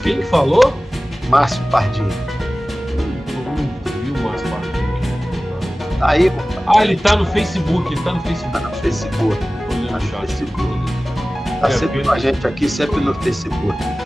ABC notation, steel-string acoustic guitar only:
X:1
M:4/4
L:1/8
Q:"Swing" 1/4=205
K:B
V:1 name="Steel-string acoustic guitar"
[C,E,A,CF] z [C,E,A,CF] z [C,E,A,CF] z [C,E,A,CF] z | [B,,F,A,DF] z [B,,F,A,DF] z [B,,F,A,DF] z [B,,F,A,DF] z | [C,G,B,^EG] z [C,G,B,EG] z [C,G,B,EG] z [C,G,B,EG] z | [C,E,A,CF] z [C,E,A,CF] z [C,E,A,CF] z [C,E,A,CF] z |
[B,,D,F,B,DG] z [B,,D,F,B,DG] z [B,,D,F,B,DG] z [B,,D,F,B,DG] z | [B,,F,A,DF] z [B,,F,A,DF] z [B,,F,A,DF] z [B,,F,A,DF] z | [E,B,CG] z [E,B,CG] z [E,B,CG] z [E,B,CG] z | [C,G,B,^EG] z [C,G,B,EG] z [C,G,B,EG] z [C,G,B,EG] z |
[C,E,A,CF] z [C,E,A,CF] z [C,E,A,CF] z [C,E,A,CF] z | [B,,F,A,DF] z [B,,F,A,DF] z [B,,F,A,DF] z [B,,F,A,DF] z | [C,G,B,^EG] z [C,G,B,EG] z [C,G,B,EG] z [C,G,B,EG] z | [C,E,A,CF] z [C,E,A,CF] z [C,E,A,CF] z [C,E,A,CF] z |]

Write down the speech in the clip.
Quem que falou? Márcio Pardim. Eu não, tô, não vi o Márcio Pardim aqui no comentário. Tá aí, compadre. Ah, ele tá no Facebook, ele tá no Facebook. Tá no Facebook. Tô olhando tá o chat. Facebook. Beleza. Tá é, sempre com a gente aqui, sempre no Facebook.